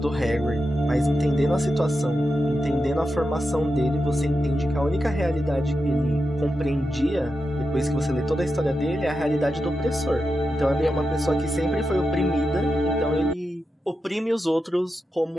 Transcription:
Already playing: synth drone D2 D3, ambient pad D4 A4 E5 F5
5.67 ambient pad G5
12.81 synth drone D2 D3

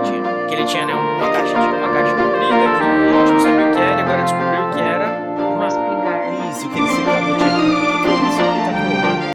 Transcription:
Already playing: double bass section A#1, cello section A#2, harp A#2 D4, french horn section F3 D4, bassoon A#3, clarinet C4, cor anglais D5, flute section F5
0.24 clarinet A#3, viola section A#3, violin section F4 F5
0.57 viola section A#3, clarinet D4, violin section F4 F5
0.71 harp D3, cor anglais C5
0.76 harp A#3
0.81 harp F4
0.88 cello section D2, double bass section D2, french horn section F3 D4, bassoon A#3, clarinet F4, cor anglais A#4, flute section F5
1.20 viola section A#3, violin section F4 F5, clarinet G4, cor anglais D#5
1.40 cor anglais D5
1.54 viola section A#3, clarinet F4, violin section F4 F5, cor anglais A#4
1.72 cor anglais C5
1.85 cello section D2, double bass section D2, cor anglais D5
2.17 viola section A#3, violin section F4 F5, clarinet G4
2.34 cor anglais C5
2.50 viola section A#3, clarinet F4, violin section F4 F5, cor anglais A#4
2.63 harp D#3, cor anglais A4
2.67 harp A#3
2.71 harp D#4
2.76 clarinet D#4, harp G4
2.80 double bass section D#2, cello section D#2, french horn section D#3 D#4, bassoon A#3, cor anglais G4, flute section D#5
3.12 viola section A#3, clarinet C4, violin section D#4 G5, cor anglais C5
3.29 cor anglais A#4
3.43 viola section A#3, clarinet A#3, violin section D#4 G5, cor anglais F4
3.58 harp F2, cor anglais G4
3.62 harp F3
3.67 harp C4
3.72 double bass section F1, french horn section F3 C4, bassoon C4, harp F4, cor anglais A4, flute section F5
3.76 cello section F2, clarinet A3
4.06 viola section F3, violin section C4 F5, clarinet F4, cor anglais G4
4.23 cor anglais F4
4.39 viola section F3, violin section C4 F5, cor anglais G4
4.54 harp A#2, cor anglais A4
4.59 harp F3
4.64 harp D4
4.68 timpani A#2, cello section A#2, bassoon D4, clarinet D4, harp F4, flute section F5
4.72 double bass section A#1, french horn section F3 D4, cor anglais A4
5.04 viola section F3, clarinet D4, violin section D4 F5
5.38 viola section F3, violin section D4 F5, clarinet G4, cor anglais A#4
5.56 clarinet F4
5.71 double bass section A#1, cello section A#2, clarinet D4
5.88 clarinet D#4
6.05 viola section F3, violin section D4 F5, clarinet F4
6.22 cello section C4, violin section C6
6.38 viola section F3, cello section A#3, violin section D4 F5 A#5, clarinet F4
6.57 cello section C4, clarinet D#4, violin section C6
6.73 double bass section A#1, timpani A#2, harp A#2, cello section D4, violin section D6
6.82 harp A#3
6.90 harp F3, cello section C4, violin section C6
6.99 harp D4
7.05 french horn section F3 A#3, viola section F3 D4, violin section D4 D5 D6, cello section D4, harp F4
7.16 harp D4
7.24 harp D5
7.32 harp F5
7.39 viola section F3 D4, french horn section F3 A#3, violin section D4 D5 F6, cello section F4, harp D5
7.48 harp F4
7.57 harp D4, cello section D#4, violin section D#6
7.64 harp F3
7.72 double bass section A#1, harp A#2, cello section D4, violin section D6
7.80 harp A#3
7.88 harp F3
7.96 harp D4
8.04 viola section F3 D4, french horn section F3 A#3, cello section C4, violin section D4 D5 C6, harp F4
8.13 harp D4
8.21 cello section A3, harp D5, violin section A5
8.30 harp F5
8.38 viola section F3 D4, french horn section F3 A#3, cello section A#3, violin section D4 D5 A#5, harp D5
8.47 harp F4
8.54 cello section A3, harp D4, violin section A5
8.64 harp F3
8.71 double bass section D2, harp D3, cello section G3, violin section G5
8.78 harp F3
8.86 harp D4
8.94 harp A#4
9.01 french horn section F3 A#3, viola section F3 D4, violin section D4 A#4, harp F4
9.12 harp D5
9.20 cello section F3, violin section F5, harp A#5
9.28 harp F5

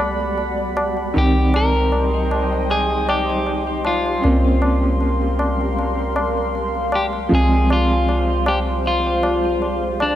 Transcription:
Already playing: 808-style bass C2, synth texture G3 G4, upright piano A3 B3 F#4, ambient pad D5 F#5 B5
0.20 tabla na
0.38 tabla na
0.58 tabla na
0.77 tabla na
0.97 tabla na
1.14 808-style bass C2, upright piano D#3, ambient pad C5 D#5 G5 C6, tabla na
1.18 upright piano C4, clean electric guitar G4
1.37 tabla na
1.54 clean electric guitar A#4, tabla na
1.75 tabla na
1.92 tabla na
2.13 tabla na
2.31 tabla na
2.53 tabla na
2.70 clean electric guitar G#4, tabla na
2.90 tabla na
3.09 clean electric guitar G4, tabla na
3.30 tabla na
3.46 tabla na
3.67 tabla na
3.85 clean electric guitar F4, tabla na
4.06 tabla na
4.21 808-style bass C2, upright piano A#3 C#4, ambient pad A#4 F5, tabla na
4.25 upright piano C4
4.45 tabla na
4.62 tabla na
4.84 tabla na
5.01 tabla na
5.22 tabla na
5.39 tabla na
5.61 tabla na
5.79 tabla na
5.99 tabla na
6.16 tabla na
6.37 tabla na
6.55 tabla na
6.75 tabla na
6.92 clean electric guitar G4, tabla na
7.13 tabla na
7.29 808-style bass C2, upright piano F3 G#3, ambient pad F4 C5, tabla na
7.33 upright piano C4, clean electric guitar G#4
7.52 tabla na
7.70 clean electric guitar F4, tabla na
7.90 tabla na
8.09 tabla na
8.29 tabla na
8.46 clean electric guitar G4, tabla na
8.68 tabla na
8.85 clean electric guitar F4, tabla na
9.06 tabla na
9.23 tabla na
9.44 tabla na
9.62 tabla na
9.84 tabla na
10.00 clean electric guitar D4, tabla na

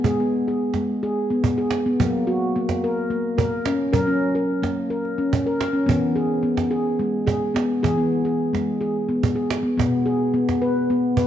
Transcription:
0.04 handpan G#3 G#4, cajon bass
0.20 handpan B3
0.48 handpan G#4
0.74 handpan G#3, cajon bass, cajon slap
1.03 handpan G#4, cajon slap
1.30 handpan B3
1.44 cajon bass
1.58 handpan G#4
1.71 cajon slap
1.86 handpan B3
2.00 handpan F#3 A#3, cajon bass
2.27 handpan F#4
2.56 handpan A#3
2.69 cajon bass, cajon slap
2.84 handpan A#4
2.97 cajon slap
3.10 handpan A#3
3.38 handpan A#4, cajon bass
3.66 handpan C#4, cajon slap
3.93 handpan F#3 A#4, cajon bass
4.07 handpan C#4
4.35 handpan A#4
4.62 handpan A#3, cajon bass, cajon slap
4.90 handpan A#4
5.05 cajon slap
5.18 handpan C#4
5.33 cajon bass
5.46 handpan A#4
5.61 cajon slap
5.73 handpan C#4
5.86 handpan E3 B3, cajon bass
6.16 handpan G#4
6.43 handpan B3
6.57 cajon bass, cajon slap
6.71 handpan G#4
6.99 handpan G#3
7.27 handpan G#4, cajon bass
7.54 handpan B3, cajon slap
7.83 handpan E3 G#4, cajon bass
7.98 handpan B3
8.25 handpan G#4
8.53 handpan G#3, cajon bass, cajon slap
8.81 handpan G#4, cajon slap
9.09 handpan B3
9.23 cajon bass
9.35 handpan G#4
9.50 cajon slap
9.63 handpan B3
9.78 handpan B2 B3, cajon bass
10.06 handpan G#4
10.34 handpan B3
10.49 cajon bass, cajon slap
10.62 handpan B4
10.77 cajon slap
10.90 handpan B3
11.17 handpan B4, cajon bass

